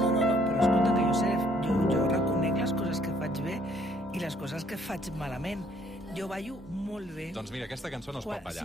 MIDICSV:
0, 0, Header, 1, 2, 480
1, 0, Start_track
1, 0, Key_signature, 0, "major"
1, 0, Tempo, 807537
1, 627, Tempo, 906344
1, 1107, Tempo, 737101
1, 1108, Time_signature, 6, 3, 24, 8
1, 3987, Tempo, 763359
1, 5307, End_track
2, 0, Start_track
2, 0, Title_t, "Grand piano"
2, 0, Program_c, 0, 0
2, 0, Control_c, 0, 64, 127
2, 0, Note_on_c, 0, 36, 42
2, 0, Note_on_c, 0, 57, 36
2, 0, Note_on_c, 0, 60, 37
2, 0, Note_on_c, 0, 65, 38
2, 0, Note_on_c, 0, 72, 62
2, 125, Note_on_c, 0, 76, 61
2, 136, Note_off_c, 0, 72, 0
2, 352, Note_on_c, 0, 77, 53
2, 356, Note_off_c, 0, 57, 0
2, 356, Note_off_c, 0, 65, 0
2, 357, Note_off_c, 0, 36, 0
2, 358, Note_off_c, 0, 60, 0
2, 365, Note_on_c, 0, 57, 34
2, 365, Note_on_c, 0, 65, 34
2, 366, Note_off_c, 0, 76, 0
2, 367, Note_on_c, 0, 36, 43
2, 368, Note_on_c, 0, 60, 34
2, 956, Note_off_c, 0, 36, 0
2, 964, Note_on_c, 0, 36, 38
2, 990, Note_on_c, 0, 43, 31
2, 1015, Note_on_c, 0, 52, 30
2, 1039, Note_on_c, 0, 55, 30
2, 1054, Note_off_c, 0, 60, 0
2, 1062, Note_on_c, 0, 60, 29
2, 1083, Note_off_c, 0, 57, 0
2, 1083, Note_off_c, 0, 65, 0
2, 1084, Note_on_c, 0, 64, 32
2, 1093, Note_on_c, 0, 76, 38
2, 1099, Note_off_c, 0, 77, 0
2, 1123, Control_c, 0, 64, 0
2, 1256, Control_c, 0, 64, 127
2, 4108, Note_off_c, 0, 36, 0
2, 4139, Note_off_c, 0, 43, 0
2, 4168, Note_off_c, 0, 52, 0
2, 4196, Note_off_c, 0, 55, 0
2, 4224, Note_off_c, 0, 60, 0
2, 4250, Note_off_c, 0, 64, 0
2, 4261, Note_off_c, 0, 76, 0
2, 5307, End_track
0, 0, End_of_file